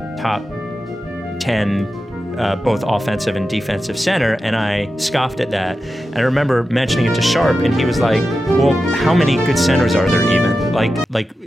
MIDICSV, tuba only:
0, 0, Header, 1, 2, 480
1, 0, Start_track
1, 0, Key_signature, -3, "major"
1, 0, Tempo, 354610
1, 665, Time_signature, 6, 3, 24, 8
1, 9320, Key_signature, -2, "major"
1, 14944, End_track
2, 0, Start_track
2, 0, Title_t, "Tuba"
2, 0, Program_c, 0, 58
2, 0, Note_on_c, 0, 39, 50
2, 482, Note_off_c, 0, 39, 0
2, 663, Note_on_c, 0, 34, 56
2, 1265, Note_off_c, 0, 34, 0
2, 1403, Note_on_c, 0, 41, 48
2, 1996, Note_off_c, 0, 41, 0
2, 2104, Note_on_c, 0, 34, 54
2, 2707, Note_off_c, 0, 34, 0
2, 2835, Note_on_c, 0, 41, 50
2, 3434, Note_off_c, 0, 41, 0
2, 3538, Note_on_c, 0, 36, 52
2, 4146, Note_off_c, 0, 36, 0
2, 4255, Note_on_c, 0, 31, 46
2, 4865, Note_off_c, 0, 31, 0
2, 4980, Note_on_c, 0, 34, 49
2, 5588, Note_off_c, 0, 34, 0
2, 5714, Note_on_c, 0, 34, 42
2, 6316, Note_off_c, 0, 34, 0
2, 6431, Note_on_c, 0, 39, 48
2, 7035, Note_off_c, 0, 39, 0
2, 7160, Note_on_c, 0, 34, 39
2, 7760, Note_off_c, 0, 34, 0
2, 7870, Note_on_c, 0, 39, 45
2, 8474, Note_off_c, 0, 39, 0
2, 8585, Note_on_c, 0, 34, 54
2, 9115, Note_off_c, 0, 34, 0
2, 9297, Note_on_c, 0, 34, 95
2, 9907, Note_off_c, 0, 34, 0
2, 10012, Note_on_c, 0, 41, 88
2, 10624, Note_off_c, 0, 41, 0
2, 10733, Note_on_c, 0, 34, 100
2, 11344, Note_off_c, 0, 34, 0
2, 11454, Note_on_c, 0, 41, 95
2, 12064, Note_off_c, 0, 41, 0
2, 12186, Note_on_c, 0, 34, 99
2, 12789, Note_off_c, 0, 34, 0
2, 12892, Note_on_c, 0, 41, 99
2, 13501, Note_off_c, 0, 41, 0
2, 13626, Note_on_c, 0, 34, 103
2, 14227, Note_off_c, 0, 34, 0
2, 14333, Note_on_c, 0, 34, 96
2, 14939, Note_off_c, 0, 34, 0
2, 14944, End_track
0, 0, End_of_file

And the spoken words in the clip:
top 10 uh, both offensive and defensive center and i scoffed at that. And i remember mentioning it to sharp and he was like well how many good centers are there even? Like like